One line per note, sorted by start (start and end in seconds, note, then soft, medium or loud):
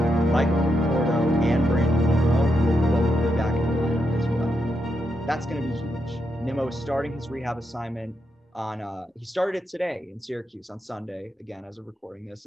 0.00 9.94 D#2 medium
0.00 9.94 A#2 medium
0.00 9.81 F#3 medium
0.00 9.83 A#3 medium
0.00 9.81 C#4 medium
0.00 9.81 D#4 medium
0.00 9.81 A#4 medium
0.00 9.83 A#4 medium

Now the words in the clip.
Michael Conforto and Brandon Nimmo will both be back in the lineup as well. That's going to be huge. Nimmo is starting his rehab assignment on, uh, he started it today in Syracuse on Sunday, again, as of recording this.